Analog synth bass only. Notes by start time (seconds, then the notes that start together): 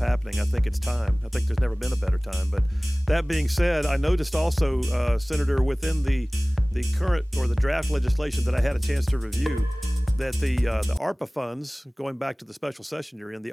0.33 C#2
0.71 C#2
0.83 C#2
1.33 C#2
1.83 B1
2.33 C#2
2.71 C#2
2.83 C#2
3.33 C#2
3.83 B1
4.33 C#2
4.71 C#2
4.83 C#2
5.33 C#2
5.83 B1
6.33 C#2
6.71 C#2
6.83 C#2
7.33 C#2
7.83 B1
8.33 C#2
8.71 C#2
8.83 C#2
9.33 C#2
9.83 B1
10.33 C#2
10.71 C#2
10.83 C#2